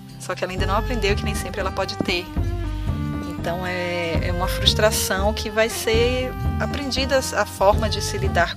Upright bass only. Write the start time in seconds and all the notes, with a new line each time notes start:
0.57 G1
1.08 D2
1.60 D2
2.36 G1
2.87 D2
3.38 D2
4.15 G1
4.66 D2
5.17 D2
5.94 G1
6.45 D2
6.96 D2
7.73 G1
8.23 D2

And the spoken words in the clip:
só que ela ainda não aprendeu que nem sempre ela pode ter. Então, é, é uma frustração que vai ser aprendida a forma de se lidar